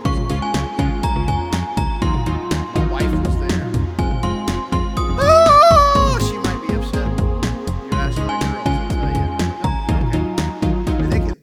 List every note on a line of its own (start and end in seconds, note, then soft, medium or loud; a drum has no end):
0.05 0.16 C#2 loud
0.05 0.24 G#3 medium
0.05 0.24 C#4 medium
0.05 0.24 F4 medium
0.05 0.40 C#6 loud
0.05 kick loud
0.05 closed hi-hat medium
0.18 mid tom medium
0.30 0.41 C#2 loud
0.30 0.67 G#3 medium
0.30 0.67 C#4 medium
0.30 0.67 F4 medium
0.30 closed hi-hat medium
0.42 0.78 G#5 loud
0.54 0.65 C#2 loud
0.54 snare loud
0.54 closed hi-hat medium
0.79 0.90 C#3 loud
0.79 1.53 G#3 medium
0.79 1.53 C#4 medium
0.79 1.53 F4 medium
0.79 1.04 G#5 medium
0.79 kick medium
0.79 closed hi-hat medium
1.03 1.29 A#5 loud
1.03 kick medium
1.03 closed hi-hat medium
1.16 1.27 C#2 medium
1.28 1.39 C#2 medium
1.28 1.79 G#5 medium
1.28 closed hi-hat medium
1.28 mid tom medium
1.53 1.64 F2 medium
1.53 snare loud
1.53 closed hi-hat medium
1.77 1.88 C#2 medium
1.77 1.88 A#5 medium
1.77 kick medium
1.77 closed hi-hat medium
2.02 2.13 D#2 loud
2.02 2.20 F#3 medium
2.02 2.20 D#4 medium
2.02 2.20 F4 medium
2.02 3.70 C6 medium
2.02 kick loud
2.02 closed hi-hat medium
2.14 mid tom medium
2.26 2.37 D#2 medium
2.26 2.63 F#3 medium
2.26 2.63 D#4 medium
2.26 2.63 F4 medium
2.26 closed hi-hat medium
2.51 2.62 D#2 loud
2.51 snare loud
2.51 closed hi-hat medium
2.76 2.86 D#3 medium
2.76 2.94 F#3 medium
2.76 2.94 D#4 medium
2.76 2.94 F4 loud
2.76 kick loud
2.76 closed hi-hat medium
3.00 3.74 F#3 medium
3.00 3.74 D#4 medium
3.00 3.74 F4 loud
3.00 kick medium
3.00 closed hi-hat medium
3.13 3.23 D#2 loud
3.25 3.36 D#2 medium
3.25 kick loud
3.25 closed hi-hat medium
3.25 mid tom medium
3.49 3.60 F2 medium
3.49 snare loud
3.49 closed hi-hat medium
3.62 mid tom medium
3.74 3.85 C2 medium
3.74 closed hi-hat medium
3.74 mid tom loud
3.99 4.09 F1 loud
3.99 4.17 G#3 medium
3.99 4.17 C4 medium
3.99 4.17 F4 medium
3.99 4.24 G#5 medium
3.99 kick loud
3.99 closed hi-hat medium
4.11 mid tom medium
4.23 4.34 F1 loud
4.23 4.60 G#3 medium
4.23 4.60 C4 medium
4.23 4.60 F4 medium
4.23 4.71 C6 medium
4.23 closed hi-hat medium
4.48 4.59 F1 medium
4.48 snare loud
4.48 closed hi-hat medium
4.72 4.83 F2 loud
4.72 5.46 G#3 medium
4.72 5.46 C4 medium
4.72 5.46 F4 medium
4.72 4.98 C6 medium
4.72 kick medium
4.72 closed hi-hat medium
4.97 5.45 D#6 loud
4.97 kick medium
4.97 closed hi-hat medium
5.09 5.20 F1 medium
5.21 5.32 F1 loud
5.21 closed hi-hat medium
5.21 mid tom medium
5.46 5.57 G#1 medium
5.46 5.72 D#6 loud
5.46 snare loud
5.46 closed hi-hat medium
5.71 5.82 F1 loud
5.71 5.96 C#6 medium
5.71 kick medium
5.71 closed hi-hat medium
5.95 6.06 G#1 loud
5.95 6.14 A#3 medium
5.95 6.14 C4 medium
5.95 6.14 G#4 medium
5.95 6.90 C6 medium
5.95 kick loud
5.95 closed hi-hat medium
6.08 mid tom medium
6.20 6.31 G#1 loud
6.20 6.57 A#3 medium
6.20 6.57 C4 medium
6.20 6.57 G#4 medium
6.20 closed hi-hat medium
6.44 6.55 G#1 medium
6.44 snare loud
6.44 closed hi-hat medium
6.69 6.80 G#2 loud
6.69 6.88 A#3 medium
6.69 6.87 C4 medium
6.69 6.88 G#4 medium
6.69 kick medium
6.69 closed hi-hat medium
6.93 7.68 A#3 medium
6.93 7.68 C4 medium
6.93 7.68 G#4 loud
6.93 kick medium
6.93 closed hi-hat medium
7.06 7.17 G#1 loud
7.18 7.29 G#1 loud
7.18 kick medium
7.18 closed hi-hat medium
7.18 mid tom medium
7.43 7.54 A#1 medium
7.43 snare loud
7.43 closed hi-hat medium
7.67 7.78 F1 medium
7.67 closed hi-hat medium
7.92 8.03 C#2 loud
7.92 8.10 G#3 medium
7.92 8.10 C#4 medium
7.92 8.10 F4 medium
7.92 8.30 C6 loud
7.92 kick loud
7.92 closed hi-hat medium
8.04 mid tom medium
8.16 8.28 C#2 medium
8.16 8.54 G#3 medium
8.16 8.54 C#4 medium
8.16 8.54 D#4 medium
8.16 closed hi-hat medium
8.29 8.65 G#5 medium
8.41 8.52 C#2 loud
8.41 snare loud
8.41 closed hi-hat medium
8.66 8.77 C#3 loud
8.66 9.40 G#3 medium
8.66 9.40 C#4 medium
8.66 9.40 F4 medium
8.66 9.67 G#5 medium
8.66 kick medium
8.66 closed hi-hat medium
8.90 kick medium
8.90 closed hi-hat medium
9.03 9.14 C#2 loud
9.15 9.26 C#2 loud
9.15 closed hi-hat medium
9.15 mid tom medium
9.39 9.51 F2 medium
9.39 snare loud
9.39 closed hi-hat medium
9.64 9.75 C#2 loud
9.64 10.58 A#5 medium
9.64 kick medium
9.64 closed hi-hat medium
9.89 10.00 D#2 loud
9.89 10.07 F#3 medium
9.89 10.07 D#4 medium
9.89 10.07 F4 medium
9.89 kick loud
9.89 closed hi-hat medium
10.01 mid tom medium
10.13 10.24 D#2 medium
10.13 10.50 F#3 medium
10.13 10.50 D#4 medium
10.13 10.50 F4 medium
10.13 closed hi-hat medium
10.38 10.49 D#2 loud
10.38 snare loud
10.38 closed hi-hat medium
10.62 10.73 D#3 loud
10.62 10.81 F#3 medium
10.62 10.81 D#4 medium
10.62 10.81 F4 loud
10.62 kick loud
10.62 closed hi-hat medium
10.87 11.34 F#3 medium
10.87 11.34 D#4 medium
10.87 11.34 F4 medium
10.87 kick medium
10.87 closed hi-hat medium
10.99 11.10 D#2 loud
11.12 11.23 D#2 loud
11.12 kick medium
11.12 closed hi-hat medium
11.12 mid tom medium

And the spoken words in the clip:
themselves sometimes? Now, if my wife was there, oh, she might be upset. You ask my girls, they'll tell you. I'd be like, oh, you're okay. I mean, they could,